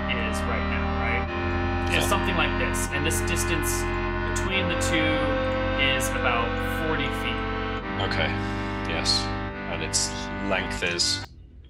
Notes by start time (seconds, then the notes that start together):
Already playing: D#1 D#2 G3 C4 G4 D#5
0.46 G5
1.26 F1 F2 G#3 C4 F4 G#5
2.09 A#5
2.89 F1 F2 G#3 D4 F4 G#5
4.50 F#1 F#2 A3 C4 D#4 C5
6.13 B4
6.96 A4
7.81 G1 G2 G3 C4 D#4 G4
9.52 G1 G2 G3 B3 D4
10.79 F4
11.00 D4
11.21 C2 C3 C4 D#4